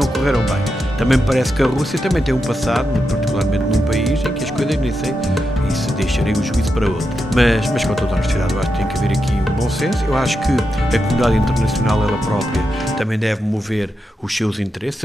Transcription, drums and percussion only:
0.01 closed hi-hat, low conga, shaker
0.15 kick, cross-stick, closed hi-hat, shaker
0.48 closed hi-hat, shaker
0.66 closed hi-hat, muted conga, high conga, shaker
0.80 kick, closed hi-hat, shaker
0.98 muted conga, high conga
1.13 closed hi-hat, muted conga, shaker
1.32 closed hi-hat, shaker
1.45 kick, closed hi-hat, shaker
1.65 cross-stick
1.78 muted conga, high conga, low conga, shaker
1.96 closed hi-hat, muted conga, shaker
2.11 kick, closed hi-hat, low conga, shaker
2.43 closed hi-hat, high conga, shaker
2.62 closed hi-hat, low conga, shaker
2.76 kick, cross-stick, closed hi-hat, shaker
2.95 low conga
3.09 shaker
3.27 closed hi-hat, high conga, shaker
3.41 kick, closed hi-hat, shaker
3.61 low conga
3.73 closed hi-hat, muted conga, low conga, shaker
3.92 closed hi-hat, high conga, shaker
4.06 kick, closed hi-hat, shaker
4.24 cross-stick, muted conga
4.39 shaker
4.58 closed hi-hat, muted conga, high conga, low conga, shaker
4.72 kick, closed hi-hat, shaker
5.04 closed hi-hat, high conga, shaker
5.24 closed hi-hat, shaker
5.37 kick, cross-stick, closed hi-hat, low conga, shaker
5.70 shaker
5.89 closed hi-hat, muted conga, high conga, shaker
6.02 kick, closed hi-hat, shaker
6.21 muted conga, high conga, low conga
6.35 closed hi-hat, muted conga, shaker
6.54 closed hi-hat, shaker
6.67 kick, closed hi-hat, shaker
6.86 cross-stick
6.99 muted conga, high conga, low conga, shaker
7.18 closed hi-hat, muted conga, shaker
7.32 kick, closed hi-hat, shaker
7.65 closed hi-hat, high conga, shaker
7.84 closed hi-hat, low conga, shaker
7.98 kick, cross-stick, closed hi-hat, shaker
8.31 shaker
8.49 closed hi-hat, high conga, shaker
8.63 kick, closed hi-hat, low conga, shaker
8.82 low conga
8.96 closed hi-hat, muted conga, shaker
9.15 closed hi-hat, high conga, shaker
9.28 kick, closed hi-hat, shaker
9.47 cross-stick, muted conga, low conga
9.61 shaker
9.79 closed hi-hat, muted conga, high conga, shaker
9.93 kick, closed hi-hat, shaker
10.25 closed hi-hat, high conga, low conga, shaker
10.44 closed hi-hat, shaker
10.58 kick, cross-stick, closed hi-hat, shaker
10.91 shaker
11.10 closed hi-hat, muted conga, high conga, low conga, shaker
11.24 kick, closed hi-hat, shaker
11.42 muted conga, high conga
11.56 closed hi-hat, muted conga, shaker
11.75 closed hi-hat, shaker
11.89 kick, closed hi-hat, low conga, shaker
12.08 cross-stick
12.22 muted conga, high conga, shaker
12.41 closed hi-hat, muted conga, shaker
12.54 kick, closed hi-hat, low conga, shaker
12.87 closed hi-hat, high conga, shaker

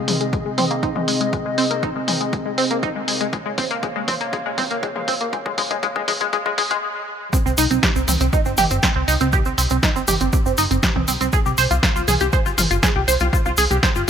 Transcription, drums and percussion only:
0.08 open hi-hat, mid tom
0.21 closed hi-hat
0.33 kick, closed hi-hat
0.58 open hi-hat, mid tom
0.71 closed hi-hat
0.83 kick, closed hi-hat
0.96 mid tom
1.08 open hi-hat
1.21 closed hi-hat
1.33 kick, closed hi-hat
1.58 open hi-hat
1.71 closed hi-hat
1.83 kick, closed hi-hat
2.08 open hi-hat, mid tom
2.21 closed hi-hat
2.33 kick, closed hi-hat
2.58 open hi-hat
2.71 closed hi-hat
2.83 kick, closed hi-hat
3.08 open hi-hat
3.21 closed hi-hat
3.33 kick, closed hi-hat
3.58 kick, open hi-hat
3.71 closed hi-hat
3.83 kick, closed hi-hat
4.08 kick, open hi-hat, mid tom
4.21 closed hi-hat
4.33 kick, closed hi-hat
4.58 kick, open hi-hat, mid tom
4.71 closed hi-hat
4.83 kick, closed hi-hat
4.96 mid tom
5.08 kick, open hi-hat
5.21 closed hi-hat
5.33 kick, closed hi-hat
5.46 kick
5.58 kick, open hi-hat
5.71 kick, closed hi-hat
5.83 kick, closed hi-hat
5.96 kick
6.08 kick, open hi-hat, mid tom
6.21 kick, closed hi-hat
6.33 kick, closed hi-hat
6.46 kick
6.58 kick, open hi-hat
6.71 kick, closed hi-hat
7.33 kick, closed hi-hat, shaker
7.47 shaker
7.58 open hi-hat, shaker
7.71 closed hi-hat, shaker
7.83 kick, snare, closed hi-hat, shaker
7.96 shaker
8.08 open hi-hat, mid tom, shaker
8.20 closed hi-hat, shaker
8.33 kick, closed hi-hat, shaker
8.45 shaker
8.57 open hi-hat, mid tom, shaker
8.70 closed hi-hat, shaker
8.83 kick, snare, closed hi-hat, shaker
9.08 open hi-hat, shaker
9.20 closed hi-hat, shaker
9.33 kick, closed hi-hat, shaker
9.45 shaker
9.58 open hi-hat, shaker
9.70 closed hi-hat, shaker
9.83 kick, snare, closed hi-hat, shaker
9.96 shaker
10.08 open hi-hat, mid tom, shaker
10.20 closed hi-hat, shaker
10.33 kick, closed hi-hat, shaker
10.46 shaker
10.57 open hi-hat, shaker
10.71 closed hi-hat, shaker
10.83 kick, snare, closed hi-hat, shaker
10.96 mid tom
11.08 open hi-hat, shaker
11.21 closed hi-hat, shaker
11.33 kick, closed hi-hat, shaker
11.46 shaker
11.57 open hi-hat, shaker
11.71 closed hi-hat, shaker
11.83 kick, snare, closed hi-hat, shaker
11.96 shaker
12.08 open hi-hat, mid tom, shaker
12.20 closed hi-hat, shaker
12.33 kick, closed hi-hat, shaker
12.46 shaker
12.58 open hi-hat, mid tom, shaker
12.71 closed hi-hat, shaker
12.83 kick, snare, closed hi-hat, shaker
13.08 open hi-hat, shaker
13.20 closed hi-hat, shaker
13.33 kick, closed hi-hat, shaker
13.46 shaker
13.57 open hi-hat, shaker
13.71 closed hi-hat, shaker
13.83 kick, snare, closed hi-hat, shaker
13.95 shaker

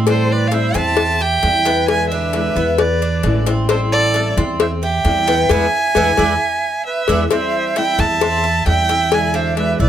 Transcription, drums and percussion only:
0.07 cowbell
0.52 cowbell
0.74 cowbell
0.97 cowbell
1.43 cowbell
1.65 cowbell
1.88 cowbell
2.33 cowbell
2.78 cowbell
3.23 cowbell
3.47 cowbell
3.69 cowbell
4.14 cowbell
4.38 cowbell
4.60 cowbell
5.05 cowbell
5.28 cowbell
5.49 cowbell
5.95 cowbell
6.17 cowbell
7.08 cowbell
7.31 cowbell
7.76 cowbell
7.99 cowbell
8.21 cowbell
8.66 cowbell
8.89 cowbell
9.12 cowbell
9.57 cowbell

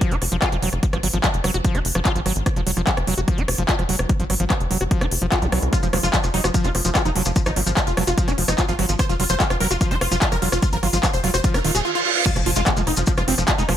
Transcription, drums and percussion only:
0.01 kick, closed hi-hat
0.11 closed hi-hat
0.22 cross-stick, open hi-hat
0.32 closed hi-hat
0.42 kick, cross-stick, clap, closed hi-hat
0.52 closed hi-hat
0.62 open hi-hat
0.73 cross-stick, closed hi-hat
0.83 kick, closed hi-hat
0.93 cross-stick, closed hi-hat
1.03 open hi-hat
1.14 closed hi-hat
1.24 kick, cross-stick, clap, closed hi-hat
1.34 closed hi-hat
1.44 cross-stick, open hi-hat
1.54 closed hi-hat
1.65 kick, closed hi-hat
1.75 cross-stick, closed hi-hat
1.85 open hi-hat
1.95 cross-stick, closed hi-hat
2.05 kick, clap, closed hi-hat
2.16 closed hi-hat
2.26 cross-stick, open hi-hat
2.36 closed hi-hat
2.46 kick, cross-stick, closed hi-hat
2.56 closed hi-hat
2.67 open hi-hat
2.77 cross-stick, closed hi-hat
2.87 kick, clap, closed hi-hat
2.97 cross-stick, closed hi-hat
3.07 open hi-hat
3.18 closed hi-hat
3.28 kick, cross-stick, closed hi-hat
3.38 closed hi-hat
3.48 cross-stick, open hi-hat
3.58 closed hi-hat
3.69 kick, clap, closed hi-hat
3.79 cross-stick, closed hi-hat
3.89 open hi-hat
3.99 cross-stick, closed hi-hat
4.09 kick, closed hi-hat
4.20 closed hi-hat
4.30 cross-stick, open hi-hat
4.40 closed hi-hat
4.50 kick, cross-stick, clap, closed hi-hat
4.60 closed hi-hat
4.71 open hi-hat
4.81 cross-stick, closed hi-hat
4.91 kick, closed hi-hat
5.01 cross-stick, closed hi-hat
5.11 open hi-hat
5.22 closed hi-hat
5.32 kick, cross-stick, clap, closed hi-hat
5.42 closed hi-hat
5.52 cross-stick, open hi-hat
5.62 closed hi-hat
5.73 kick, cross-stick, closed hi-hat, maracas
5.83 closed hi-hat, maracas
5.93 cross-stick, open hi-hat
6.03 closed hi-hat, maracas
6.13 kick, clap, closed hi-hat, maracas
6.24 cross-stick, closed hi-hat, maracas
6.34 open hi-hat
6.44 cross-stick, closed hi-hat, maracas
6.54 kick, closed hi-hat, maracas
6.64 closed hi-hat, maracas
6.75 cross-stick, open hi-hat
6.85 closed hi-hat, maracas
6.95 kick, cross-stick, clap, closed hi-hat, maracas
7.05 closed hi-hat, maracas
7.16 open hi-hat
7.25 cross-stick, maracas
7.36 kick, closed hi-hat, maracas
7.46 cross-stick, closed hi-hat, maracas
7.56 open hi-hat
7.67 closed hi-hat, maracas
7.77 kick, cross-stick, clap, closed hi-hat, maracas
7.87 closed hi-hat, maracas
7.97 cross-stick, open hi-hat
8.07 closed hi-hat, maracas
8.18 kick, closed hi-hat, maracas
8.28 cross-stick, closed hi-hat, maracas
8.38 open hi-hat
8.48 cross-stick, closed hi-hat, maracas
8.58 kick, clap, closed hi-hat, maracas
8.69 closed hi-hat, maracas
8.79 cross-stick, open hi-hat
8.89 closed hi-hat, maracas
8.99 kick, cross-stick, closed hi-hat, maracas
9.09 closed hi-hat, maracas
9.20 open hi-hat
9.29 cross-stick, closed hi-hat, maracas
9.40 kick, clap, closed hi-hat, maracas
9.50 cross-stick, closed hi-hat, maracas
9.60 open hi-hat
9.71 closed hi-hat, maracas
9.81 kick, cross-stick, closed hi-hat, maracas
9.91 closed hi-hat, maracas
10.01 cross-stick, open hi-hat
10.11 closed hi-hat, maracas
10.21 kick, clap, closed hi-hat, maracas
10.32 cross-stick, closed hi-hat, maracas
10.42 open hi-hat
10.52 cross-stick, closed hi-hat, maracas
10.63 kick, closed hi-hat, maracas
10.72 closed hi-hat, maracas
10.83 cross-stick, open hi-hat
10.93 closed hi-hat, maracas
11.03 kick, cross-stick, clap, closed hi-hat, maracas
11.14 closed hi-hat, maracas
11.24 open hi-hat
11.34 cross-stick, closed hi-hat, maracas
11.44 kick, closed hi-hat, maracas
11.54 cross-stick, closed hi-hat, maracas
11.65 open hi-hat
11.75 closed hi-hat, maracas
12.26 kick, closed hi-hat, crash, maracas
12.36 cross-stick, closed hi-hat, maracas
12.46 open hi-hat
12.56 closed hi-hat, maracas
12.66 kick, cross-stick, clap, closed hi-hat, maracas
12.77 closed hi-hat, maracas
12.87 cross-stick, open hi-hat
12.97 closed hi-hat, maracas
13.06 kick, closed hi-hat, maracas
13.17 cross-stick, closed hi-hat, maracas
13.28 open hi-hat
13.38 cross-stick, closed hi-hat, maracas
13.47 kick, clap, closed hi-hat, maracas
13.58 closed hi-hat, maracas
13.69 cross-stick, open hi-hat

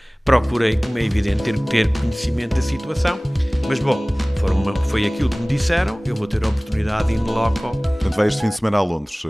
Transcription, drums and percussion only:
0.27 kick, closed hi-hat
0.44 closed hi-hat
0.55 closed hi-hat
0.72 kick, closed hi-hat
0.83 snare, clap, closed hi-hat
1.00 closed hi-hat
1.11 kick, closed hi-hat
1.28 snare, closed hi-hat
1.39 closed hi-hat
1.56 closed hi-hat
1.67 closed hi-hat
1.84 kick, closed hi-hat
1.95 snare, clap, closed hi-hat
2.12 closed hi-hat
2.23 closed hi-hat
2.40 closed hi-hat
2.51 kick, closed hi-hat
2.69 closed hi-hat
2.80 closed hi-hat
2.96 kick, closed hi-hat
3.07 snare, clap, closed hi-hat
3.25 closed hi-hat
3.36 kick, closed hi-hat
3.53 snare, closed hi-hat
3.64 closed hi-hat
3.81 closed hi-hat
3.92 closed hi-hat
4.09 kick, closed hi-hat
4.19 snare, clap, closed hi-hat
4.37 kick, closed hi-hat
4.47 kick, closed hi-hat
4.65 closed hi-hat
4.76 kick, closed hi-hat
4.93 closed hi-hat
5.04 closed hi-hat
5.21 kick, closed hi-hat
5.32 snare, clap, closed hi-hat
5.49 closed hi-hat
5.60 kick, closed hi-hat
5.77 snare, closed hi-hat
5.88 closed hi-hat
6.05 closed hi-hat
6.16 closed hi-hat
6.33 kick, closed hi-hat
6.44 snare, clap, closed hi-hat
6.61 closed hi-hat
6.72 closed hi-hat
6.89 closed hi-hat
7.00 kick, closed hi-hat
7.17 closed hi-hat
7.28 closed hi-hat
7.45 kick, closed hi-hat
7.56 snare, clap, closed hi-hat
7.73 closed hi-hat
7.84 kick, closed hi-hat
8.01 snare, closed hi-hat
8.12 closed hi-hat
8.29 closed hi-hat
8.40 closed hi-hat

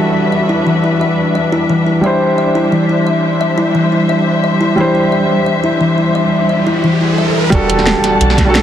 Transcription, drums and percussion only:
7.52 kick, closed hi-hat
7.70 closed hi-hat
7.79 snare
7.87 snare, closed hi-hat
8.04 snare, closed hi-hat
8.21 closed hi-hat
8.30 snare
8.38 kick, snare, closed hi-hat
8.55 snare, closed hi-hat

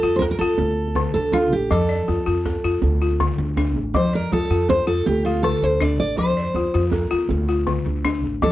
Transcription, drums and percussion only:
0.12 djembe slap
0.21 djembe slap, djembe tone, djembe bass
0.58 djembe slap, djembe tone, djembe bass
0.68 djembe slap
0.87 djembe tone
0.95 djembe slap, djembe bass
1.14 djembe slap, djembe tone
1.32 djembe slap, djembe bass
1.42 djembe slap
1.52 djembe slap, djembe tone
1.62 djembe slap
1.71 djembe slap, djembe bass
1.80 djembe slap, djembe tone
1.99 djembe slap
2.08 djembe slap, djembe bass
2.18 djembe tone
2.46 djembe slap, djembe bass
2.82 djembe slap, djembe tone, djembe bass
2.92 djembe slap
3.11 djembe tone
3.20 djembe slap, djembe bass
3.38 djembe tone
3.57 djembe slap, djembe bass
3.67 djembe slap
3.76 djembe tone
3.94 djembe slap, djembe bass
4.04 djembe tone
4.32 djembe slap, djembe bass
4.42 djembe slap, djembe tone
4.60 djembe slap
4.69 djembe slap, djembe tone, djembe bass
5.07 djembe slap, djembe tone, djembe bass
5.17 djembe slap
5.34 djembe tone
5.44 djembe slap
5.63 djembe slap, djembe tone
5.81 djembe slap, djembe bass
5.91 djembe slap
6.00 djembe slap, djembe tone
6.08 djembe slap
6.17 djembe slap, djembe bass
6.27 djembe tone
6.54 djembe slap, djembe bass
6.64 djembe slap, djembe tone
6.83 djembe slap
6.92 djembe slap, djembe tone, djembe bass
7.29 djembe slap, djembe tone, djembe bass
7.39 djembe slap
7.58 djembe tone
7.67 djembe slap, djembe bass
7.87 djembe slap, djembe tone
8.05 djembe slap, djembe bass
8.14 djembe slap
8.24 djembe slap, djembe tone
8.33 djembe slap
8.42 djembe slap, djembe bass

